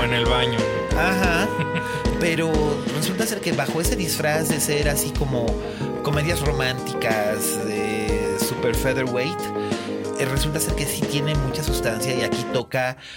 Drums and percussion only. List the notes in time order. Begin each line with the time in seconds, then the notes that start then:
0.26 kick, closed hi-hat
0.42 closed hi-hat
0.58 snare, closed hi-hat, tambourine
0.91 kick, closed hi-hat
1.23 kick, snare, crash
2.05 kick, snare
2.54 kick, snare, crash
2.87 snare
3.03 snare
3.19 snare
3.52 snare
3.68 snare
3.85 kick, closed hi-hat
4.17 closed hi-hat
4.50 snare, closed hi-hat
4.82 kick, closed hi-hat
5.15 kick, closed hi-hat
5.48 kick, closed hi-hat
5.81 high tom
6.13 mid tom
6.30 floor tom
6.46 kick, closed hi-hat
6.78 closed hi-hat
7.11 snare, closed hi-hat
7.44 closed hi-hat
7.76 closed hi-hat
8.09 kick, closed hi-hat
8.41 snare, closed hi-hat
8.74 kick, closed hi-hat
9.07 closed hi-hat
9.39 closed hi-hat
9.71 snare, closed hi-hat
10.04 closed hi-hat
10.37 kick, closed hi-hat
10.69 kick, closed hi-hat
11.02 snare, closed hi-hat
11.34 kick, closed hi-hat
11.67 kick, closed hi-hat
12.00 closed hi-hat
12.32 snare, closed hi-hat